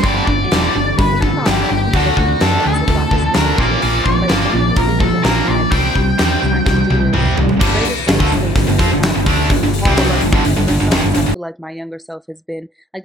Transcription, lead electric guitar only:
0.03 D5
0.26 D5
0.98 B4
1.21 A4
1.46 G4
1.70 G4
1.95 F#4
2.18 F#4
2.42 A4
2.64 A4
3.35 A#4
3.59 D5
4.05 D5
4.77 A#4
5.00 A4
5.24 A#4
5.47 D5
5.71 G5

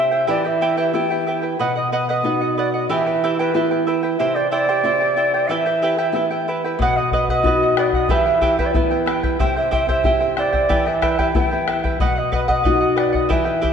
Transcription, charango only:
Already playing: E4 C5 E5 G5
0.11 E4 C5 G5
0.27 E4 G4 B4 E5 G5
0.45 E4 B4 G5
0.61 E4 G4 B4 E5 G5
0.77 E4 G4 B4 E5 G5
0.93 E4 B4 E5 G5
1.10 E4 B4 G5
1.27 E4 B4 E5 G5
1.42 E4 B4 G5
1.59 B4 D#5 F#5
1.75 D#5 F#5
1.92 B4 D#5 F#5
2.09 B4 D#5 F#5
2.25 B4 D#5 F#5
2.41 D#5 F#5
2.57 B4 D#5 F#5
2.74 D#5 F#5
2.89 E4 G4 B4 E5 G5
3.06 E4 B4 G5
3.24 E4 G4 B4 E5 G5
3.39 E4 G4 B4 E5 G5
3.55 E4 B4 E5 G5
3.71 E4 B4 G5
3.87 E4 B4 E5 G5
4.03 E4 B4 G5
4.19 E4 G4 C5 E5 G5
4.36 E4 C5 G5
4.51 E4 G4 C5 E5 G5
4.69 E4 G4 C5 E5 G5
4.84 E4 C5 E5 G5
5.00 E4 C5 G5
5.16 E4 C5 E5 G5
5.34 E4 C5 G5
5.50 E4 G4 B4 E5 G5
5.66 E4 B4 G5
5.82 E4 G4 B4 E5 G5
5.98 E4 G4 B4 E5 G5
6.14 E4 B4 E5 G5
6.31 E4 B4 G5
6.48 E4 B4 E5 G5
6.64 E4 B4 G5
6.82 B4 D#5 F#5
6.98 D#5 F#5
7.13 B4 D#5 F#5
7.30 B4 D#5 F#5
7.46 B4 D#5 F#5
7.62 D#5 F#5
7.78 B4 D#5 F#5
7.95 D#5 F#5
8.10 E4 G4 B4 E5 G5
8.25 E4 B4 G5
8.41 E4 G4 B4 E5 G5
8.59 E4 G4 B4 E5 G5
8.75 E4 B4 E5 G5
8.91 E4 B4 G5
9.06 E4 B4 E5 G5
9.23 E4 B4 G5
9.39 E4 G4 C5 E5 G5
9.56 E4 C5 G5
9.71 E4 G4 C5 E5 G5
9.89 E4 G4 C5 E5 G5
10.05 E4 C5 E5 G5
10.20 E4 C5 G5
10.37 E4 C5 E5 G5
10.53 E4 C5 G5
10.69 E4 G4 B4 E5 G5
10.86 E4 B4 G5
11.02 E4 G4 B4 E5 G5
11.19 E4 G4 B4 E5 G5
11.35 E4 B4 E5 G5
11.51 E4 B4 G5
11.67 E4 B4 E5 G5
11.84 E4 B4 G5
12.00 B4 D#5 F#5
12.16 D#5 F#5
12.32 B4 D#5 F#5
12.48 B4 D#5 F#5
12.63 B4 D#5 F#5
12.80 D#5 F#5
12.96 B4 D#5 F#5
13.13 D#5 F#5
13.29 E4 G4 B4 E5 G5
13.45 E4 B4 G5
13.61 E4 G4 B4 E5 G5

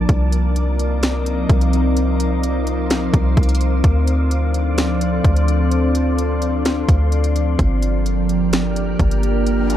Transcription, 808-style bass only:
0.09 C2
1.49 C2
3.14 C2
3.37 C2
3.84 D2
5.25 D2
6.89 D2
7.59 G1
8.99 G1

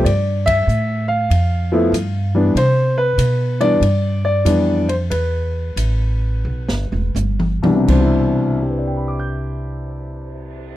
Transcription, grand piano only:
0.05 D5
0.46 E5
1.08 F5
1.72 F3 A3 B3 E4
2.35 E3 G3 B3 D4
2.57 C5
2.98 B4
3.60 E3 G3 B3 D4 D5
4.25 D5
4.45 E3 G3 B3 D4
4.89 C5
5.10 B4
7.62 C2 B2 E3 G3 D4
7.76 C3
7.89 D4 C5
8.01 E4
8.62 G4
8.70 B4
8.78 D5
8.87 G5
8.97 B5
9.08 D6
9.19 G6

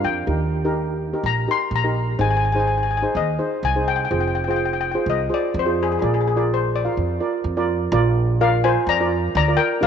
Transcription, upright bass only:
0.04 F2
0.27 D#2
1.23 A#1
1.71 A#1
2.19 G#1
3.15 D#2
3.63 C2
4.11 F1
5.06 C2
5.54 F2
6.02 A#1
6.97 F2
7.44 F2
7.92 A#1
8.87 F2
9.35 D2
9.83 D#2

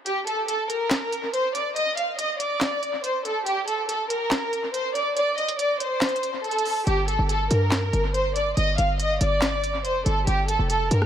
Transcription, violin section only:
0.06 G4
0.27 A4
0.48 A4
0.70 A#4
1.34 C5
1.55 D5
1.76 D#5
1.98 F5
2.19 D#5
2.40 D5
3.04 C5
3.25 A4
3.46 G4
3.68 A4
3.89 A4
4.10 A#4
4.74 C5
4.95 D5
5.17 D5
5.38 D#5
5.59 D5
5.80 C5
6.44 A4
6.87 G4
7.08 A4
7.29 A4
7.51 A#4
8.14 C5
8.36 D5
8.57 D#5
8.78 F5
9.00 D#5
9.21 D5
9.85 C5
10.06 A4
10.27 G4
10.49 A4
10.70 A4
10.91 A#4

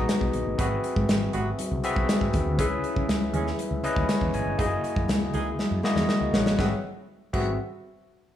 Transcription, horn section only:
0.59 C3 F#3 B3 F#4
1.34 C3 F#3 B3 F#4
2.59 E3 G#3 C#4 G#4
3.34 E3 G#3 C#4 G#4
4.59 E3 G#3 D#4 G#4
5.34 E3 G#3 D#4 G#4
6.59 C3 F#3 B3 F#4
7.34 C3 F#3 B3 F#4

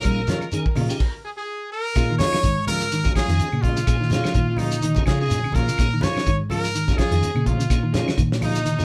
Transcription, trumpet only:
Already playing: A#4
1.24 G#4
1.37 G#4
1.72 A#4
2.18 C#5
2.67 A#4
3.15 G#4
3.62 F4
4.58 D#4
5.06 G#4
5.21 G#4
5.55 A#4
6.03 C#5
6.51 A#4
6.98 G#4
7.47 F4
8.44 D#4

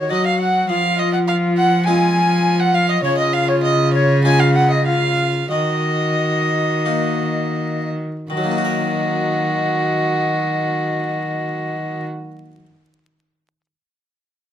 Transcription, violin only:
Already playing: C#5
0.11 D#5
0.26 F5
0.40 F#5
0.69 F5
0.99 D#5
1.13 F#5
1.27 F5
1.57 F#5
1.86 G#5
2.59 F#5
2.74 F5
2.89 D#5
3.03 C#5
3.18 D#5
3.33 F5
3.48 C#5
3.63 D#5
3.94 C#5
4.24 G#5
4.39 F5
4.55 F#5
4.71 D#5
4.86 F5
5.51 D#5
8.30 F#4

